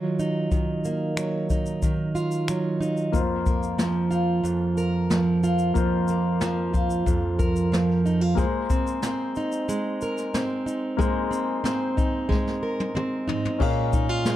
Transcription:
Already playing: steel-string acoustic guitar D#3 F#3 A#3 D#4 F4
0.19 steel-string acoustic guitar D#4, shaker
0.52 steel-string acoustic guitar D#3, kick, shaker
0.84 steel-string acoustic guitar A#3, shaker
1.17 steel-string acoustic guitar F#3, finger snap, shaker
1.50 steel-string acoustic guitar D#4, kick, shaker
1.66 shaker
1.82 steel-string acoustic guitar D#3, kick, shaker
2.15 steel-string acoustic guitar F4, shaker
2.31 shaker
2.48 steel-string acoustic guitar F#3, finger snap, shaker
2.81 steel-string acoustic guitar D#4, shaker
2.97 shaker
3.12 steel-string acoustic guitar F2, grand piano A#3 F4 C5, kick, shaker
3.46 steel-string acoustic guitar A#3, kick, shaker
3.63 shaker
3.78 steel-string acoustic guitar F3, snare, shaker
4.11 steel-string acoustic guitar F4, shaker
4.44 steel-string acoustic guitar F2, shaker
4.77 steel-string acoustic guitar A#4, shaker
5.10 steel-string acoustic guitar F3, snare, shaker
5.44 steel-string acoustic guitar F4, shaker
5.59 shaker
5.74 grand piano A#3 F4 C5, kick, shaker
6.08 steel-string acoustic guitar A#3, shaker
6.41 steel-string acoustic guitar F3, snare, shaker
6.73 steel-string acoustic guitar F4, kick, shaker
6.90 shaker
7.06 steel-string acoustic guitar F2, kick, shaker
7.39 steel-string acoustic guitar A#4, kick, shaker
7.56 shaker
7.72 steel-string acoustic guitar F3, snare, shaker
8.06 steel-string acoustic guitar D#4, shaker
8.21 steel-string acoustic guitar F4
8.35 steel-string acoustic guitar G#3, grand piano A#3 G#4 C5, kick, shaker
8.70 steel-string acoustic guitar C4, kick, shaker
8.87 shaker
9.03 steel-string acoustic guitar C4, snare, shaker
9.36 steel-string acoustic guitar D#4, shaker
9.52 shaker
9.69 steel-string acoustic guitar G#3, shaker
10.01 steel-string acoustic guitar A#4, shaker
10.18 snare, shaker
10.34 steel-string acoustic guitar C4, snare, shaker
10.66 steel-string acoustic guitar D#4, shaker
10.97 steel-string acoustic guitar G#3, grand piano A#3 G#4 C5, kick, shaker
11.31 steel-string acoustic guitar C4, shaker
11.64 steel-string acoustic guitar C4, snare, shaker
11.97 steel-string acoustic guitar D#4, kick, shaker
12.29 steel-string acoustic guitar G#3, kick, snare
12.47 snare
12.63 steel-string acoustic guitar A#4
12.80 high tom
12.95 steel-string acoustic guitar C4, mid tom
13.28 steel-string acoustic guitar D#4, floor tom
13.45 floor tom
13.59 steel-string acoustic guitar A#2, grand piano C#4 G#4 A#4, kick, crash
13.63 grand piano F5
13.93 steel-string acoustic guitar D#4, kick, shaker
14.09 steel-string acoustic guitar F4
14.25 steel-string acoustic guitar G#3, snare, shaker

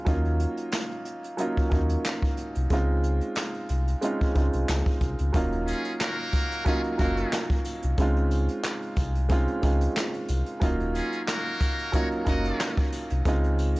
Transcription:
0.05 sub bass D#2, upright piano F#3 A#3 C#4 D#4 F4, kick, closed hi-hat
0.25 closed hi-hat
0.40 closed hi-hat
0.57 closed hi-hat
0.72 snare, clap, closed hi-hat
0.91 closed hi-hat
1.05 closed hi-hat
1.24 closed hi-hat
1.37 upright piano F#3 A#3 C#4 D#4 F4, closed hi-hat
1.57 kick
1.70 sub bass D#2, upright piano F#3 A#3 C#4 D#4 F4, kick, closed hi-hat
1.89 closed hi-hat
2.04 snare, clap, closed hi-hat
2.22 kick
2.37 closed hi-hat
2.55 sub bass C2, closed hi-hat
2.70 sub bass C#2, upright piano G#3 C4 C#4 D#4 F4, kick, closed hi-hat
3.03 closed hi-hat
3.21 closed hi-hat
3.35 snare, clap, closed hi-hat
3.54 closed hi-hat
3.69 sub bass C2, closed hi-hat
3.88 closed hi-hat
4.01 upright piano G#3 C4 C#4 D#4 F4, closed hi-hat
4.21 kick
4.34 sub bass C#2, upright piano G#3 C4 C#4 D#4 F4, kick, closed hi-hat
4.53 sub bass C2, closed hi-hat
4.68 sub bass C#2, snare, clap, closed hi-hat
4.86 kick, closed hi-hat
5.01 sub bass C2, kick, closed hi-hat
5.19 sub bass C#2, closed hi-hat
5.33 sub bass D#1, upright piano F#3 A#3 C#4 D#4 F4, kick, closed hi-hat, sleigh bells
5.53 closed hi-hat
5.66 trumpet section C#4 F4 G#4, closed hi-hat, sleigh bells
5.85 closed hi-hat
6.00 trumpet section A#3 F#4 A#4, snare, clap, sleigh bells
6.33 kick, closed hi-hat, sleigh bells
6.51 closed hi-hat
6.65 upright piano F#3 A#3 C#4 D#4 F4, trumpet section C#4 F4 G#4, kick, closed hi-hat, sleigh bells
6.84 closed hi-hat
6.98 sub bass F#1, upright piano F#3 A#3 C#4 D#4 F4, trumpet section A#3 F#4 A#4, kick, closed hi-hat, sleigh bells
7.17 closed hi-hat
7.32 snare, clap, sleigh bells
7.50 kick, closed hi-hat
7.65 closed hi-hat, sleigh bells
7.82 sub bass C2, closed hi-hat
7.98 sub bass C#2, upright piano G#3 C4 C#4 D#4 F4, kick, closed hi-hat, sleigh bells
8.16 closed hi-hat
8.31 closed hi-hat, sleigh bells
8.49 closed hi-hat
8.64 snare, clap, sleigh bells
8.82 closed hi-hat
8.96 sub bass C2, kick, closed hi-hat, sleigh bells
9.15 closed hi-hat
9.29 upright piano G#3 C4 C#4 D#4 F4, kick, closed hi-hat, sleigh bells
9.48 closed hi-hat
9.61 sub bass C#2, upright piano G#3 C4 C#4 D#4 F4, kick, closed hi-hat, sleigh bells
9.81 closed hi-hat
9.96 snare, clap, sleigh bells
10.14 closed hi-hat
10.28 sub bass C2, closed hi-hat, sleigh bells
10.46 closed hi-hat
10.60 sub bass D#1, upright piano F#3 A#3 C#4 D#4 F4, kick, closed hi-hat, sleigh bells
10.80 closed hi-hat
10.95 trumpet section C#4 F4 G#4, closed hi-hat, sleigh bells
11.12 closed hi-hat
11.28 trumpet section A#3 F#4 A#4, snare, clap, sleigh bells
11.46 closed hi-hat
11.60 kick, closed hi-hat, sleigh bells
11.79 closed hi-hat
11.92 upright piano F#3 A#3 C#4 D#4 F4, trumpet section F#4 A#4 C#5, kick, closed hi-hat, sleigh bells
12.11 closed hi-hat
12.25 sub bass F#1, upright piano F#3 A#3 C#4 D#4 F4, trumpet section F#4 A#4 D#5, kick, closed hi-hat, sleigh bells
12.45 closed hi-hat
12.60 snare, clap, sleigh bells
12.77 kick, closed hi-hat
12.92 closed hi-hat, sleigh bells
13.10 sub bass C2, closed hi-hat
13.25 sub bass C#2, upright piano G#3 C4 C#4 D#4 F4, kick, closed hi-hat, sleigh bells
13.44 closed hi-hat
13.59 closed hi-hat, sleigh bells
13.76 closed hi-hat

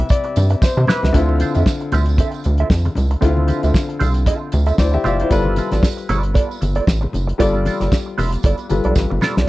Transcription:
Already playing: grand piano C3 G3 E4 B4 E5
0.09 grand piano D5, muted clean electric guitar stroke, kick, closed hi-hat, tambourine
0.24 muted clean electric guitar stroke, closed hi-hat
0.36 analog synth bass G2, closed hi-hat, tambourine, muted conga, high conga
0.50 muted clean electric guitar stroke, closed hi-hat
0.62 grand piano C5, muted clean electric guitar stroke, kick, snare, tambourine, muted conga
0.77 analog synth bass C3, muted clean electric guitar stroke, high conga
0.87 clean electric guitar E4 G4 B4 E5, grand piano B4, snare, tambourine, low conga
1.03 analog synth bass C#2, clean electric guitar E4 G4 B4 E5, snare, low conga
1.13 analog synth bass D2, grand piano D3 C4 E4 F4, clean electric guitar C4 F4 A4 E5, kick, closed hi-hat, tambourine, muted conga
1.29 high conga
1.40 clean electric guitar C4 F4 A4 F5, closed hi-hat, tambourine, high conga
1.55 analog synth bass F2, clean electric guitar C4 F4 A4 E5, closed hi-hat, tambourine, high conga
1.66 kick, snare, tambourine, muted conga
1.80 muted clean electric guitar stroke, closed hi-hat
1.92 analog synth bass D2, clean electric guitar C4 F4 A4 E5, closed hi-hat, tambourine, muted conga, high conga, low conga
2.06 muted clean electric guitar stroke, closed hi-hat, tambourine
2.17 clean electric guitar C4 F4 A4 E5, kick, closed hi-hat, tambourine, muted conga
2.31 muted clean electric guitar stroke, closed hi-hat, tambourine
2.44 analog synth bass D2, muted clean electric guitar stroke, closed hi-hat, tambourine, high conga
2.58 clean electric guitar C4 F4 A4 E5, closed hi-hat
2.70 analog synth bass F2, muted clean electric guitar stroke, kick, snare, tambourine, muted conga
2.85 muted clean electric guitar stroke, closed hi-hat, high conga
2.95 analog synth bass C#2, closed hi-hat, tambourine, muted conga, low conga
3.11 muted clean electric guitar stroke, closed hi-hat
3.21 analog synth bass D2, grand piano D3 C4 E4 F4, clean electric guitar C4 F4 A4 E5, kick, closed hi-hat, tambourine
3.37 high conga
3.47 clean electric guitar C4 F4 A4 E5, closed hi-hat, tambourine, muted conga, high conga
3.63 analog synth bass D2, clean electric guitar C4 F4 A4 E5, closed hi-hat, tambourine, high conga
3.74 kick, snare, tambourine, muted conga
3.89 muted clean electric guitar stroke, closed hi-hat
3.99 analog synth bass C2, clean electric guitar C4 F4 A4 F5, closed hi-hat, tambourine, muted conga, high conga, low conga
4.14 muted clean electric guitar stroke, closed hi-hat, tambourine
4.26 clean electric guitar C4 F4 A4 E5, kick, closed hi-hat, tambourine
4.40 muted clean electric guitar stroke
4.52 analog synth bass D2, muted clean electric guitar stroke, closed hi-hat, tambourine, muted conga, high conga
4.66 clean electric guitar C4 F4 A4 E5, closed hi-hat, tambourine
4.78 analog synth bass D2, grand piano E4 C5 D5, muted clean electric guitar stroke, kick, snare, tambourine, muted conga
4.92 grand piano G4 E5, muted clean electric guitar stroke, high conga
5.04 analog synth bass F#1, clean electric guitar C4 F4 A4 E5, grand piano F4 D5 F5, closed hi-hat, tambourine, muted conga, low conga
5.19 clean electric guitar C4 F4 A4 E5, grand piano E4 C5, closed hi-hat
5.29 analog synth bass G1, grand piano G3 F4 A4 B4, clean electric guitar B3 F4 A4 D5, kick, closed hi-hat, tambourine, muted conga
5.45 high conga
5.56 clean electric guitar B3 F4 A4 E5, closed hi-hat, tambourine, muted conga, high conga
5.71 analog synth bass A1, clean electric guitar B3 F4 A4 D5, snare, closed hi-hat, tambourine, high conga
5.83 kick, snare, tambourine
5.97 muted clean electric guitar stroke, closed hi-hat
6.09 analog synth bass G1, clean electric guitar B3 F4 A4 D5, closed hi-hat, tambourine, high conga, low conga
6.23 muted clean electric guitar stroke, closed hi-hat
6.34 clean electric guitar B3 F4 A4 D5, kick, closed hi-hat, tambourine, muted conga
6.51 muted clean electric guitar stroke, tambourine
6.61 analog synth bass G1, muted clean electric guitar stroke, closed hi-hat, tambourine, high conga
6.75 clean electric guitar B3 F4 A4 D5, closed hi-hat
6.87 analog synth bass A1, muted clean electric guitar stroke, kick, snare, tambourine
7.01 muted clean electric guitar stroke, high conga
7.13 analog synth bass F#1, closed hi-hat, tambourine, muted conga, low conga
7.27 muted clean electric guitar stroke, closed hi-hat
7.38 analog synth bass G1, grand piano G3 F4 A4 D5, clean electric guitar B3 F4 A4 D5, kick, closed hi-hat, tambourine
7.54 high conga
7.65 clean electric guitar B3 F4 A4 D5, closed hi-hat, tambourine, muted conga, high conga
7.80 analog synth bass G1, clean electric guitar B3 F4 A4 D5, snare, closed hi-hat, tambourine, high conga
7.92 kick, snare, tambourine
8.06 muted clean electric guitar stroke
8.18 analog synth bass F1, clean electric guitar B3 F4 A4 E5, open hi-hat, tambourine, muted conga, high conga, low conga
8.32 muted clean electric guitar stroke, closed hi-hat, tambourine
8.43 analog synth bass G1, clean electric guitar B3 F4 A4 D5, kick, closed hi-hat, tambourine, muted conga
8.58 muted clean electric guitar stroke, closed hi-hat, tambourine
8.69 analog synth bass G1, grand piano G3 F4 A4 B4, muted clean electric guitar stroke, closed hi-hat, tambourine, muted conga, high conga
8.84 analog synth bass B1, clean electric guitar B3 F4 A4 D5, closed hi-hat
8.95 analog synth bass A1, muted clean electric guitar stroke, kick, snare, tambourine, muted conga
9.10 analog synth bass G1, muted clean electric guitar stroke, high conga
9.21 clean electric guitar B3 F4 A4 D5, snare, tambourine, low conga
9.37 analog synth bass B1, clean electric guitar B3 F4 A4 D5, snare

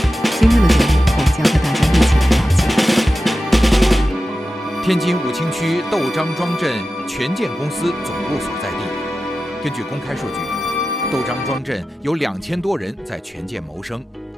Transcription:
Already playing: string section D#3 A#3 C4 D4 G4, synth texture D6
0.04 kick
0.13 closed hi-hat
0.24 snare
0.32 closed hi-hat
0.43 kick
0.50 sub bass A#1, closed hi-hat
0.69 sub bass C2, snare, closed hi-hat
0.79 snare, closed hi-hat
0.89 sub bass C2, snare, closed hi-hat
1.07 sub bass C2, string section D#3 A#3 C4 D4 G4, kick, closed hi-hat
1.18 snare
1.26 kick, closed hi-hat
1.36 string section D#3 A#3 C4 D4 G4
1.45 snare, closed hi-hat
1.55 kick
1.64 snare, closed hi-hat
1.74 snare
1.83 sub bass C2, kick, closed hi-hat
1.93 snare
2.01 snare, closed hi-hat
2.12 kick
2.21 snare, closed hi-hat
2.31 snare, closed hi-hat
2.39 kick
2.50 sub bass F2, closed hi-hat
2.58 sub bass C2, string section D#3 A#3 C4 D4 G4, kick, closed hi-hat
2.69 snare
2.78 snare, closed hi-hat
2.82 snare, closed hi-hat
2.87 string section D#3 A#3 C4 D4 G4, snare, closed hi-hat
2.92 snare, closed hi-hat
2.96 snare, closed hi-hat
3.07 kick
3.15 closed hi-hat
3.25 snare
3.52 sub bass A#1, snare, closed hi-hat
3.63 snare, closed hi-hat
3.72 sub bass G1, snare, closed hi-hat
3.82 string section D#3 A#3 C4 D4 G4, snare, closed hi-hat
3.91 string section D#3 A#3 C4 D4 G4, snare, closed hi-hat
4.09 string section G3 D4 E4 F#4 B4, synth texture D6
7.11 string section G3 D4 E4 F#4 B4
10.13 string section D#3 A#3 C4 D4 G4

